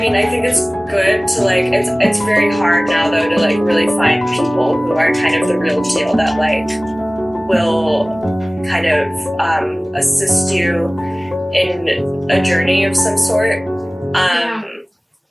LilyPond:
<<
  \new Staff \with { instrumentName = "Felt piano" } { \time 6/8 \key fis \minor \tempo 4. = 59 << { r16 gis''8 r2 r16 | r16 b''8 r2 r16 | r16 b''8 r2 r16 | r16 a''8 r2 r16 |
r4 a''8. r4 r16 | r2. | r2. | } \\ { fis''8 e''16 fis'16 gis''16 e''16 fis'16 gis''16 e''16 fis'16 gis''16 e''16 | gis''8 d''16 gis'16 b''16 d''16 gis'16 b''16 d''16 gis'16 b''16 d''16 | fis''8 d''16 fis'16 b''16 d''16 fis'16 b''16 d''16 fis'16 b''16 d''16 | fis''8 e''16 fis'16 a''16 e''16 fis'16 a''16 e''16 fis'16 a''16 e''16 |
fis''8 fis'8. r16 cis''8 fis'8 cis8 | fis''8 fis'8 a''8 cis''8 fis'8 cis8 | fis''8 fis'8 a''8 cis''8 fis'8 cis8 | } >> }
  \new Staff \with { instrumentName = "Felt piano" } { \clef bass \time 6/8 \key fis \minor e,2 b,4 | gis,8 d'4 d'8 gis8 d'8 | b,8 d'4 d'8 fis8 d'8 | d,2 a,4 |
fis,8 cis'4 r4. | fis,8 cis'4 r4. | fis,8 cis'4 r4. | }
>>